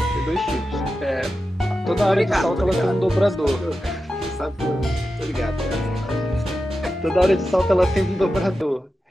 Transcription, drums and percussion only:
0.11 brush sweep
0.48 kick, snare, hi-hat pedal
0.85 brush sweep, kick, snare
1.22 kick, snare, hi-hat pedal
1.60 brush sweep, kick, snare
1.97 kick, snare, hi-hat pedal
2.34 brush sweep, kick, snare
2.58 kick
2.71 kick, snare, hi-hat pedal
3.09 brush sweep, kick, snare
3.46 kick, snare, hi-hat pedal
3.71 snare
3.84 brush sweep, kick, snare
4.21 kick, snare, hi-hat pedal
4.59 brush sweep, kick, snare
4.82 kick, ride
4.96 hi-hat pedal
5.20 snare
5.33 brush sweep, kick, snare
5.58 snare
5.70 kick, snare, hi-hat pedal
5.95 snare
6.08 brush sweep, kick, snare
6.32 kick
6.46 kick, snare, hi-hat pedal
6.70 snare
6.83 brush sweep, kick, snare
7.21 kick, snare, hi-hat pedal
7.45 snare
7.58 brush sweep, kick, snare
7.82 kick, ride
7.96 hi-hat pedal
8.34 brush sweep, kick, snare

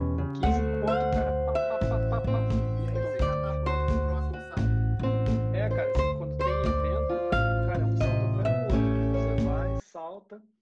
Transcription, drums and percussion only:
0.44 kick
1.13 kick
1.81 kick
2.50 kick
3.19 kick
3.88 kick
4.57 kick
5.26 kick
5.95 kick
6.64 kick
7.33 kick
8.01 kick
8.70 kick
9.38 kick

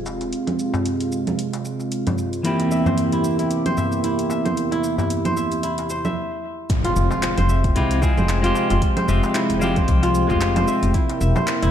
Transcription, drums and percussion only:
0.06 darbuka ka, darbuka tek, shaker
0.21 closed hi-hat, darbuka ka, shaker
0.33 closed hi-hat, shaker
0.47 closed hi-hat, darbuka ka, low conga
0.59 shaker
0.74 darbuka tek, darbuka dum, shaker
0.86 closed hi-hat, shaker
1.00 closed hi-hat, shaker
1.12 shaker
1.27 closed hi-hat, low conga, shaker
1.39 closed hi-hat, shaker
1.53 closed hi-hat, darbuka tek, shaker
1.65 darbuka ka, shaker
1.79 darbuka tek, shaker
1.92 closed hi-hat, shaker
2.07 closed hi-hat, darbuka ka, darbuka tek, low conga, darbuka dum, shaker
2.18 shaker
2.33 closed hi-hat, shaker
2.45 closed hi-hat, shaker
2.60 closed hi-hat, darbuka ka
2.71 shaker
2.86 darbuka tek, darbuka dum, low conga, shaker
2.98 closed hi-hat, shaker
3.12 closed hi-hat, shaker
3.24 shaker
3.39 closed hi-hat, shaker
3.51 closed hi-hat, shaker
3.66 closed hi-hat, low conga, shaker
3.77 darbuka tek, darbuka dum, shaker
3.92 shaker
4.04 closed hi-hat, shaker
4.19 closed hi-hat, shaker
4.30 darbuka ka, darbuka tek, shaker
4.46 closed hi-hat, darbuka ka, low conga, shaker
4.57 closed hi-hat, shaker
4.71 closed hi-hat, darbuka ka
4.84 shaker
4.98 darbuka tek, darbuka dum, shaker
5.10 closed hi-hat, shaker
5.25 closed hi-hat, low conga, shaker
5.37 shaker
5.52 closed hi-hat, shaker
5.63 closed hi-hat, shaker
5.78 closed hi-hat, darbuka tek, shaker
5.90 darbuka ka, shaker
6.05 darbuka tek, low conga, shaker
6.70 kick, closed hi-hat, shaker
6.85 closed hi-hat, darbuka ka
6.96 shaker
7.11 darbuka tek, shaker
7.23 clap, closed hi-hat, shaker
7.38 closed hi-hat, low conga, shaker
7.49 shaker
7.64 kick, closed hi-hat, shaker
7.76 kick, closed hi-hat, shaker
7.91 closed hi-hat, shaker
8.02 kick, darbuka tek, shaker
8.18 low conga, shaker
8.29 clap, closed hi-hat, shaker
8.44 closed hi-hat, shaker
8.55 darbuka ka, darbuka tek, shaker
8.70 closed hi-hat, darbuka ka, shaker
8.82 kick, closed hi-hat, shaker
8.97 closed hi-hat, darbuka ka, low conga
9.08 shaker
9.23 darbuka tek, shaker
9.35 clap, closed hi-hat, shaker
9.50 closed hi-hat, shaker
9.62 shaker
9.76 kick, closed hi-hat, low conga, shaker
9.88 kick, closed hi-hat, shaker
10.03 closed hi-hat, darbuka tek, shaker
10.15 darbuka ka, shaker
10.29 kick, darbuka tek, shaker
10.41 clap, closed hi-hat, shaker
10.56 closed hi-hat, darbuka ka, darbuka tek, low conga, shaker
10.68 shaker
10.83 closed hi-hat, shaker
10.94 kick, closed hi-hat, shaker
11.10 closed hi-hat, darbuka ka
11.21 shaker
11.36 darbuka tek, low conga, shaker
11.47 clap, closed hi-hat, shaker
11.63 closed hi-hat, shaker

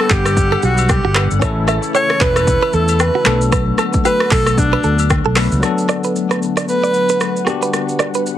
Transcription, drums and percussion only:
0.10 kick, clap, shaker
0.25 cross-stick, high agogo, shaker
0.37 kick, shaker
0.52 high agogo
0.62 shaker
0.78 high agogo, shaker
0.89 kick, cross-stick, low woodblock, shaker
1.15 cross-stick, clap, high agogo, shaker
1.31 shaker
1.42 kick, cross-stick, high agogo, shaker
1.68 cross-stick, high agogo, shaker
1.83 shaker
1.95 high agogo, low woodblock, shaker
2.10 cross-stick
2.21 kick, clap, shaker
2.36 cross-stick, high agogo, shaker
2.47 kick, shaker
2.63 high agogo
2.73 shaker
2.88 high agogo, shaker
2.99 cross-stick, low woodblock, shaker
3.26 cross-stick, clap, high agogo, shaker
3.41 shaker
3.52 kick, cross-stick, high agogo, shaker
3.78 cross-stick, high agogo, shaker
3.93 kick, shaker
4.05 high agogo, low woodblock, shaker
4.20 cross-stick
4.31 kick, clap, open hi-hat, shaker
4.46 cross-stick, high agogo, shaker
4.58 kick, shaker
4.73 high agogo
4.83 shaker
4.99 high agogo, shaker
5.10 kick, cross-stick, low woodblock, shaker
5.36 cross-stick, clap, open hi-hat, high agogo, shaker
5.52 shaker
5.63 cross-stick, shaker
5.78 shaker
5.89 cross-stick, shaker
6.04 shaker
6.16 shaker
6.31 cross-stick, shaker
6.42 shaker
6.57 cross-stick, shaker
6.68 shaker
6.84 shaker
6.94 shaker
7.09 shaker
7.20 cross-stick, shaker
7.36 shaker
7.47 cross-stick, shaker
7.62 shaker
7.73 cross-stick, shaker
7.89 shaker
7.99 cross-stick, shaker
8.14 shaker
8.26 shaker

